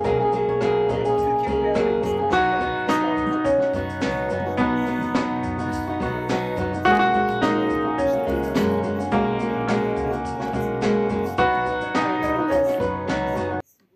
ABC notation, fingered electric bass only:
X:1
M:4/4
L:1/16
Q:"Swing 16ths" 1/4=106
K:B
V:1 name="Fingered electric bass" clef=bass
B,,,3 B,,,3 A,,,4 C,,4 F,,,2 | B,,,3 G,,,6- G,,, F,,,2 C,,2 F,,,2 | B,,,3 E,,,3 F,,,4 B,,,4 F,,,2 | B,,,3 A,,,6- A,,, C,,2 F,,2 F,,,2 |
B,,,3 A,,,3 C,,4 B,,,4 F,,,2 | B,,,3 G,,,6- G,,, F,,,2 C,,2 F,,,2 |]